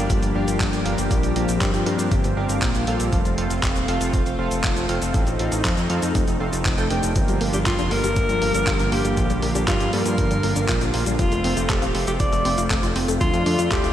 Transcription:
Already playing: F3 G3 A#3 D4 G4
0.10 G1, kick, closed hi-hat, cabasa
0.23 G1, closed hi-hat, cabasa
0.35 G1 D4 G4 A#4 F5
0.48 G1, closed hi-hat, cabasa
0.60 G1, kick, clap, closed hi-hat, cabasa
0.73 G1, closed hi-hat, cabasa
0.85 G1 D4 G4 A#4 F5, closed hi-hat
0.98 G1, closed hi-hat, cabasa
1.11 A#1 C4, kick, closed hi-hat, cabasa
1.23 A#1, closed hi-hat, cabasa
1.36 A#1 D4 G4 A#4 F5, closed hi-hat
1.49 A#1, closed hi-hat, cabasa
1.61 G2, kick, clap, closed hi-hat, cabasa
1.74 G2, closed hi-hat, cabasa
1.86 G2 D4 G4 A#4 F5, closed hi-hat
1.99 G2, closed hi-hat, cabasa
2.12 G1, kick, closed hi-hat, cabasa
2.24 G1, closed hi-hat, cabasa
2.37 G1 D4 G4 A#4 F5
2.49 G1, closed hi-hat, cabasa
2.62 A#1, kick, clap, closed hi-hat, cabasa
2.75 A#1, closed hi-hat, cabasa
2.87 A#1 C4 F4 A4 F5, closed hi-hat
3.00 A#1, closed hi-hat, cabasa
3.12 F1 A3 C4 F4, kick, closed hi-hat, cabasa
3.25 F1, closed hi-hat, cabasa
3.38 F1 C4 F4 A4 F5, closed hi-hat
3.50 F1, closed hi-hat, cabasa
3.63 F1, kick, clap, closed hi-hat, cabasa
3.76 D#1, closed hi-hat, cabasa
3.88 F1 C4 F4 A4 F5, closed hi-hat
4.01 F1, closed hi-hat, cabasa
4.13 F1, kick, closed hi-hat, cabasa
4.26 F1, closed hi-hat, cabasa
4.39 F1 C4 F4 A4 F5
4.51 F1, closed hi-hat, cabasa
4.64 F1, kick, clap, closed hi-hat, cabasa
4.76 F1, closed hi-hat, cabasa
4.89 F1 C4 F4 A4 F5, closed hi-hat
5.02 F1, closed hi-hat, cabasa
5.14 A1 D#4, kick, closed hi-hat, cabasa
5.27 A1, closed hi-hat, cabasa
5.39 A1 C4 F4 A4 F5, closed hi-hat
5.52 A1, closed hi-hat, cabasa
5.65 F2, kick, clap, closed hi-hat, cabasa
5.77 F2, closed hi-hat, cabasa
5.90 F2 C4 F4 A4 F5, closed hi-hat
6.02 F2, closed hi-hat, cabasa
6.15 F1, kick, closed hi-hat, cabasa
6.28 F1, closed hi-hat, cabasa
6.40 F1 C4 F4 A4 F5
6.53 F1, closed hi-hat, cabasa
6.65 F1, kick, clap, closed hi-hat, cabasa
6.78 F1 C4 F4 A4 G5, closed hi-hat, cabasa
6.90 F1 D4 G4 A#4 G5, closed hi-hat
7.03 F1, closed hi-hat, cabasa
7.16 G1 D3 F3 G3 A#3 F4, kick, closed hi-hat, cabasa
7.28 G1 G3, closed hi-hat, cabasa
7.41 G1 A#3, open hi-hat
7.53 G1 D4 G4, closed hi-hat, cabasa
7.66 G1 F4, kick, clap, closed hi-hat, cabasa
7.79 F1 D4, closed hi-hat, cabasa
7.91 G1 A#3 A#4, open hi-hat
8.04 G1 G3, closed hi-hat, cabasa
8.16 G1 F3, kick, closed hi-hat, cabasa
8.29 G1 G3, closed hi-hat, cabasa
8.42 G1 A#3, open hi-hat
8.54 G1 D4, closed hi-hat, cabasa
8.67 G1 F4, kick, clap, closed hi-hat, cabasa
8.79 G1 D4, closed hi-hat, cabasa
8.92 G1 A#3 G4, open hi-hat
9.05 G1 G3, closed hi-hat, cabasa
9.17 A#1 F3, kick, closed hi-hat, cabasa
9.30 A#1 G3, closed hi-hat, cabasa
9.42 A#1 A#3, open hi-hat
9.55 A#1 D4 G4, closed hi-hat, cabasa
9.68 G2 F4, kick, clap, closed hi-hat, cabasa
9.80 G2 D4, closed hi-hat, cabasa
9.93 G2 A#3 A#4, open hi-hat
10.06 G2 G3, closed hi-hat, cabasa
10.18 G1 F3, kick, closed hi-hat, cabasa
10.31 G1 G3, closed hi-hat, cabasa
10.43 G1 A#3, open hi-hat
10.56 G1 D4, closed hi-hat, cabasa
10.69 A#1 F4, kick, clap, closed hi-hat, cabasa
10.81 A#1 D4, closed hi-hat, cabasa
10.94 A#1 A#3, open hi-hat
11.06 A#1 G3, closed hi-hat, cabasa
11.19 F1 F3 A3 C4 F4, kick, closed hi-hat, cabasa
11.32 F1 A3, closed hi-hat, cabasa
11.44 F1 C4, open hi-hat
11.57 F1 F4, closed hi-hat, cabasa
11.69 F1 G4 A4, kick, clap, closed hi-hat, cabasa
11.82 D#1 F4, closed hi-hat, cabasa
11.95 F1 C4, open hi-hat
12.07 F1 A3 G4, closed hi-hat, cabasa
12.20 F1 F3 D5, kick, closed hi-hat, cabasa
12.33 F1 A3, closed hi-hat, cabasa
12.45 F1 C4, open hi-hat
12.58 F1 F4, closed hi-hat, cabasa
12.70 F1 A4, kick, clap, closed hi-hat, cabasa
12.83 F1 F4, closed hi-hat, cabasa
12.96 F1 C4, open hi-hat
13.08 F1 A3, closed hi-hat, cabasa
13.21 D2 F3 A3 D4 F4, kick, closed hi-hat, cabasa
13.34 F2 A3, closed hi-hat, cabasa
13.46 F2 D4, open hi-hat
13.59 F2 F4, closed hi-hat, cabasa
13.71 D1 G4 A4, kick, clap, closed hi-hat, cabasa
13.84 D1 F4, closed hi-hat, cabasa

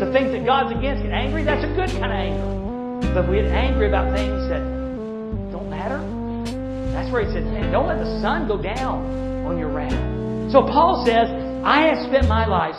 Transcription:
Already playing: D2 D3 G#3 C4 F4
0.42 A#3
0.74 G1, brush sweep
0.80 G#3
1.48 B3 F4 G#4
1.87 brush sweep, snare, hi-hat pedal
1.94 G3
2.64 muted upright bass stroke
2.69 B3
3.01 C2 G3 D#4, brush sweep, snare
3.06 C4
4.16 brush sweep, snare, hi-hat pedal
4.92 muted upright bass stroke
4.97 A3
5.31 G1, brush sweep
5.36 G3
6.10 A#3
6.45 brush sweep, snare, hi-hat pedal
6.51 C4
6.85 A#1
7.17 G3
7.22 F1 A3
7.61 F#1 E3 A3 C4, brush sweep
8.76 brush sweep, snare, hi-hat pedal
8.80 C4
9.89 B1 F#3 A3, brush sweep, snare
9.94 A3 D#4
10.73 B3
11.05 brush sweep, snare, hi-hat pedal
11.14 C4
11.89 B3
12.21 E2, brush sweep, snare
12.28 A3

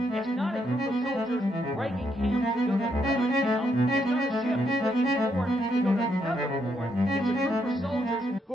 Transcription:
0.11 A3
0.25 B3
0.37 G3
0.52 A3
0.65 B2
0.79 C#4
0.90 B3
1.04 C#4
1.16 A3
1.27 B3
1.39 G3
1.52 E3
1.65 C#3
1.76 A2
1.89 F#2
2.02 D2
2.16 C#2
2.31 B3
2.43 A#3
2.55 B3
2.69 G3
2.80 A#3
2.92 D2
3.05 C#4
3.18 B3
3.31 C#4
3.45 A3
3.62 B3
3.74 B2
3.90 C#4
4.04 B3
4.17 C#4
4.31 A3
4.43 B3
4.56 B2
4.68 C#4
4.82 A3
4.93 B3
5.06 C#4
5.18 A3
5.31 F#2
5.47 B3
5.60 A#3
5.71 B3
5.83 G3
5.98 A#3
6.09 F#3
6.23 E3
6.36 D3
6.50 C#3
6.61 B2
6.78 A#2
6.93 G2
7.08 C#4
7.22 B3
7.36 C#4
7.50 A3
7.64 B3
7.78 F#2
7.92 B3
8.05 A#3
8.22 B3
8.33 G3

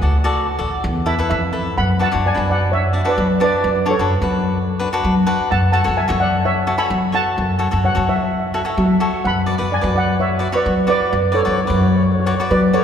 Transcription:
Already playing: F#5
0.01 D2 F#4 A4 D5
0.24 F#4 A4 D5
0.59 A1 F#4 A4 D5
0.84 E2
1.06 E4 A4 B4 E5
1.19 E4 A4 B4
1.30 F2 E5
1.53 E4 A4 B4
1.78 F#2 F#5 B5
1.99 D4 F#4 B4 F#5 A5
2.12 F#2 D4 F#4 C#5
2.26 D5 G#5
2.34 F#2 D4 F#4 B4
2.50 D5 F#5
2.72 C#5 E5
2.93 D4 F#4 D5
3.05 D4 F#4 B4
3.09 D5
3.18 F#3
3.40 D4 F#4 B4 D5
3.64 F#2
3.86 D4 F#4 A4 C#5
3.91 C#5
3.99 F#2 D4 F#4 B4
4.22 F#2 D4 F#4 B4
4.79 D4 F#4 B4
4.93 D4 F#4 B4
5.04 F#3
5.26 D4 F#4 B4
5.51 F#2 F#5 A5
5.72 F#4 A4 C#5 F#5 A5
5.84 F#2 F#4 A4 C#5
5.97 E5 G#5
6.08 F#2 F#4 A4 C#5
6.20 D5 F#5
6.45 C#5 E5
6.67 F#4 A4 C#5
6.78 F#4 A4 C#5 G#5 B5
6.90 F#3
7.12 F#4 A4 C#5 F#5 A5
7.38 F#2
7.59 F#4 A4 C#5
7.71 F#2 F#4 A4 C#5
7.85 C#5 F#5
7.95 F#2 F#4 A4 C#5
8.09 C#5 E5
8.16 E5
8.23 E5
8.31 E5
8.40 E5
8.47 E5
8.54 F#4 A4 C#5 E5
8.62 F#4 A4 C#5 E5
8.70 E5
8.78 F#3 E5
8.85 E5
9.00 F#4 A4 C#5
9.25 F#2 F#5 B5
9.46 F#4 B4 D5
9.58 F#2 F#4 B4 D5
9.72 D5 G#5
9.81 F#2 F#4 B4 D5
9.95 D5 F#5
10.20 C#5 E5
10.39 F#4 B4 D5
10.52 F#4 B4 C#5 D5
10.66 F#3
10.87 F#4 B4 D5
11.13 F#2
11.32 F#4 A4 B4 C#5 D5
11.43 F#2 F#4 B4 C#5 D5
11.51 C#5
11.58 C#5
11.65 F#4 B4 C#5 D5
11.70 F#2
11.75 C#5
11.82 C#5
11.88 C#5
11.96 C#5
12.03 C#5
12.11 C#5
12.19 C#5
12.26 F#4 B4 C#5 D5
12.35 C#5
12.40 F#4 B4 D5
12.51 F#3 B4 D5
12.73 F#4 A4 B4 C#5 D5

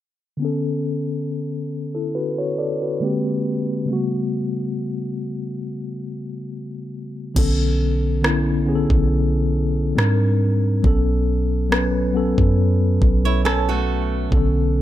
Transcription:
0.37 D3 B3
0.42 C#4 A4
1.95 E4 A4
2.15 F#4 B4
2.38 F#4 C#5
2.58 A4 D5
2.82 F#4 B4
3.00 D3 G#3 A#3 C4 G4
3.85 C#3 G3 A3
3.91 B3 F#4
7.35 B1 D3 B3 C#4 A4, kick, crash
8.22 D3 B3 C#4 E4, cross-stick
8.65 D3 B3 C#4 G#4
8.75 A4
8.90 B1, kick
9.95 G#2 G3 C4 D4 A#4, cross-stick
10.82 B1 F#3 B3 C#4 A4, kick
11.69 F#3 B3 C#4 B4, cross-stick
12.13 F#3 B3 C#4 A4
12.38 F#2, kick
13.02 B1, kick
13.25 E4 C#5
13.45 C#4 A4, cross-stick
13.69 A3 F#4
14.30 B1 D3 B3 C#4 A4, kick

